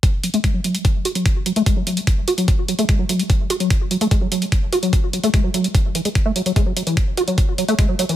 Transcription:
<<
  \new Staff \with { instrumentName = "Acid bass" } { \clef bass \time 4/4 \key fis \minor \tempo 4 = 147 r8 fis16 a16 gis16 fis16 fis16 gis16 r8 fis'16 fis16 r8 fis16 a16 | gis16 fis16 fis16 gis16 r8 fis'16 fis16 r8 fis16 a16 gis16 fis16 fis16 gis16 | r8 fis'16 fis16 r8 fis16 a16 gis16 fis16 fis16 gis16 r8 fis'16 fis16 | r8 fis16 a16 gis16 fis16 fis16 gis16 r8 e16 gis16 r16 a16 fis16 fis16 |
gis16 fis16 fis16 e16 r8 fis'16 fis16 r8 fis16 a16 gis16 fis16 fis16 e16 | }
  \new DrumStaff \with { instrumentName = "Drums" } \drummode { \time 4/4 <hh bd>8 hh16 hh16 <hh bd>8 hh16 hh16 <hh bd>8 hh16 hh16 <hh bd>8 hh16 hh16 | <hh bd>8 hh16 hh16 <hh bd>8 hh16 hh16 <hh bd>8 hh16 hh16 <hh bd>8 hh16 hh16 | <hh bd>8 hh16 hh16 <hh bd>8 hh16 hh16 <hh bd>8 hh16 hh16 <hh bd>8 hh16 hh16 | <hh bd>8 hh16 hh16 <hh bd>8 hh16 hh16 <hh bd>8 hh16 hh16 <hh bd>8 hh16 hh16 |
<hh bd>8 hh16 hh16 <hh bd>8 hh16 hh16 <hh bd>8 hh16 hh16 <hh bd>8 hh16 hh16 | }
>>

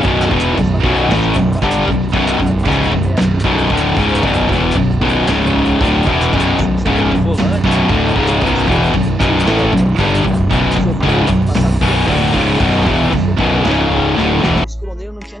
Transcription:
<<
  \new Staff \with { instrumentName = "Distorted electric guitar" } { \clef bass \time 4/4 \key b \minor \tempo 4 = 115 <b,, fis, b,>8 <e, b, e>8 <b,, fis,>8 <b,, fis, b,>8 <a, e a>8 <b,, fis,>8 <g, d g>8 <b,, fis,>8 | <b,, fis, b,>8 <b,, fis,>8 <cis, gis, cis>8 <b,, fis,>8 <b,, fis,>8 <b,, fis, b,>8 <d, a, d>8 <cis, gis, cis>8 | <b,, fis, b,>8 <e, b, e>8 <b,, fis,>8 <b,, fis, b,>8 <cis, gis, cis>4 <d, a, d>8 <e, b, e>8 | <b,, fis, b,>8 <b,, fis,>8 <cis, gis, cis>8 <b,, fis,>8 <b,, fis,>8 <b,, fis, b,>8 <d, a, d>8 <cis, gis, cis>8 |
<b,, fis, b,>8 <e, b, e>8 <b,, fis,>8 <b,, fis, b,>8 <a, e a>8 <b,, fis,>8 <g, d g>8 <b,, fis,>8 | <b,, fis, b,>8 <b,, fis,>8 <cis, gis, cis>8 <b,, fis,>8 <b,, fis,>8 <b,, fis, b,>8 <d, a, d>8 <cis, gis, cis>8 | <b,, fis, b,>8 <e, b, e>8 <b,, fis,>8 <b,, fis, b,>8 <cis, gis, cis>4 <d, a, d>8 <e, b, e>8 | }
  \new Staff \with { instrumentName = "Distorted electric guitar" } { \clef bass \time 4/4 \key b \minor <b,, fis, b,>8 <e, b, e>8 <b,, fis,>8 <b,, fis, b,>8 <a, e a>8 <b,, fis,>8 <g, d g>8 <b,, fis,>8 | <b,, fis, b,>8 <b,, fis,>8 <cis, gis, cis>8 <b,, fis,>8 <b,, fis,>8 <b,, fis, b,>8 <d, a, d>8 <cis, gis, cis>8 | <b,, fis, b,>8 <e, b, e>8 <b,, fis,>8 <b,, fis, b,>8 <cis, gis, cis>4 <d, a, d>8 <e, b, e>8 | <b,, fis, b,>8 <b,, fis,>8 <cis, gis, cis>8 <b,, fis,>8 <b,, fis,>8 <b,, fis, b,>8 <d, a, d>8 <cis, gis, cis>8 |
<b,, fis, b,>8 <e, b, e>8 <b,, fis,>8 <b,, fis, b,>8 <a, e a>8 <b,, fis,>8 <g, d g>8 <b,, fis,>8 | <b,, fis, b,>8 <b,, fis,>8 <cis, gis, cis>8 <b,, fis,>8 <b,, fis,>8 <b,, fis, b,>8 <d, a, d>8 <cis, gis, cis>8 | <b,, fis, b,>8 <e, b, e>8 <b,, fis,>8 <b,, fis, b,>8 <cis, gis, cis>4 <d, a, d>8 <e, b, e>8 | }
  \new Staff \with { instrumentName = "Distorted electric guitar" } { \clef bass \time 4/4 \key b \minor r1 | r1 | r1 | <b,, fis, b,>8 <b,, fis,>8 <cis, gis, cis>8 <b,, fis,>8 <b,, fis,>8 <b,, fis, b,>8 <d, a, d>8 <cis, gis, cis>8 |
<b,, fis, b,>8 <e, b, e>8 <b,, fis,>8 <b,, fis, b,>8 <a, e a>8 <b,, fis,>8 <g, d g>8 <b,, fis,>8 | <b,, fis, b,>8 <b,, fis,>8 <cis, gis, cis>8 <b,, fis,>8 <b,, fis,>8 <b,, fis, b,>8 <d, a, d>8 <cis, gis, cis>8 | <b,, fis, b,>8 <e, b, e>8 <b,, fis,>8 <b,, fis, b,>8 <cis, gis, cis>4 <d, a, d>8 <e, b, e>8 | }
  \new Staff \with { instrumentName = "Fingered electric bass" } { \clef bass \time 4/4 \key b \minor b,,,8 e,,8 b,,,8 b,,,8 a,,8 b,,,8 g,,8 b,,,8 | b,,,8 b,,,8 cis,,8 b,,,8 b,,,8 b,,,8 d,,8 cis,,8 | b,,,8 e,,8 b,,,8 b,,,8 cis,,4 d,,8 e,,8 | b,,,8 b,,,8 cis,,8 b,,,8 b,,,8 b,,,8 d,,8 cis,,8 |
b,,,8 e,,8 b,,,8 b,,,8 a,,8 b,,,8 g,,8 b,,,8 | b,,,8 b,,,8 cis,,8 b,,,8 b,,,8 b,,,8 d,,8 cis,,8 | b,,,8 e,,8 b,,,8 b,,,8 cis,,4 d,,8 e,,8 | }
  \new DrumStaff \with { instrumentName = "Drums" } \drummode { \time 4/4 <cymc bd>8 bd8 <cymc bd>8 bd8 <cymc sn>8 bd8 <cymc bd>8 bd8 | <cymc bd>8 bd8 <cymc bd>8 bd8 <cymc sn>8 bd8 <cymc bd>8 bd8 | <cymc bd>8 bd8 <cymc bd>8 bd8 <cymc sn>4 <cymc bd>8 bd8 | <cymc bd>8 bd8 <cymc bd>8 bd8 <cymc sn>8 bd8 <cymc bd>8 bd8 |
<cymc bd>8 bd8 <cymc bd>8 bd8 <cymc sn>8 bd8 <cymc bd>8 bd8 | <cymc bd>8 bd8 <cymc bd>8 bd8 <cymc sn>8 bd8 <cymc bd>8 bd8 | <cymc bd>8 bd8 <cymc bd>8 bd8 <cymc sn>4 sn8 sn16 sn16 | }
>>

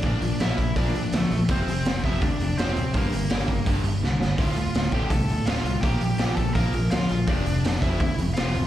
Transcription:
<<
  \new Staff \with { instrumentName = "Lead electric guitar" } { \time 4/4 \key bes \lydian \tempo 4 = 166 <d' d''>4 <e' e''>4 <d' d''>4 <a a'>8. r16 | <c' c''>4. <e' e''>8 <d' d''>4 <c' c''>4 | <bes bes'>2 r2 | <f' f''>4. <g' g''>8 <a' a''>4 <f' f''>4 |
<g' g''>4. <a' a''>8 <bes' bes''>4 <f' f''>4 | <d' d''>4. <e' e''>4 r8 <f' f''>4 | }
  \new Staff \with { instrumentName = "Distorted electric guitar" } { \clef bass \time 4/4 \key bes \lydian <bes, f bes>8 <bes, f>8 <bes, f bes>8 <bes, f>8 <bes, f bes>8 <bes, f>8 <bes, f>8 <bes, f>8 | <f, c f>8 <f, c>8 <f, c>8 <f, c f>8 <f, c>8 <f, c>8 <f, c f>8 <f, c>8 | <g, d g>8 <g, d>8 <g, d g>8 <g, d>8 <g, d g>8 <g, d>8 <g, d>8 <g, d>8 | <d, a, d>8 <d, a,>8 <d, a,>8 <d, a, d>8 <d, a,>8 <d, a,>8 <d, a, d>8 <d, a,>8 |
<bes, f bes>8 <bes, f>8 <bes, f bes>8 <bes, f>8 <bes, f bes>8 <bes, f>8 <bes, f>8 <bes, f>8 | <f, c f>8 <f, c>8 <f, c>8 <f, c f>8 <f, c>8 <f, c>8 <f, c f>8 <f, c>8 | }
  \new Staff \with { instrumentName = "Picked electric bass" } { \clef bass \time 4/4 \key bes \lydian bes,,8 bes,,8 bes,,8 bes,,8 bes,,8 bes,,8 d,8 bes,,8 | f,,8 f,,8 f,,8 f,,8 d,8 f,,8 f,,8 d,,8 | g,,8 g,,8 g,,8 g,,8 g,,8 g,,8 c,8 g,,8 | d,,8 d,,8 d,,8 d,,8 c,8 d,,8 d,,8 c,8 |
bes,,8 bes,,8 bes,,8 bes,,8 bes,,8 bes,,8 d,8 bes,,8 | f,,8 f,,8 f,,8 f,,8 d,8 f,,8 f,,8 d,,8 | }
  \new DrumStaff \with { instrumentName = "Drums" } \drummode { \time 4/4 <hho bd>8 hho8 <hho sn>8 <hho bd>8 <hho bd>8 hho8 <hho sn>8 hho8 | <hho bd>8 hho8 <hho sn>8 <hho bd>8 <hho bd>8 hho8 <hho sn>8 hho8 | <hho bd>8 hho8 <hho sn>8 <hho bd>8 <hho bd>8 hho8 sn8 sn8 | <hho bd>8 hho8 <hho sn>8 <hho bd>8 <hho bd>8 hho8 <hho sn>8 hho8 |
<hho bd>8 hho8 <hho sn>8 <hho bd>8 <hho bd>8 hho8 <hho sn>8 hho8 | <hho bd>8 hho8 <hho sn>8 <hho bd>8 <hho bd>8 hho8 <hho sn>8 hho8 | }
>>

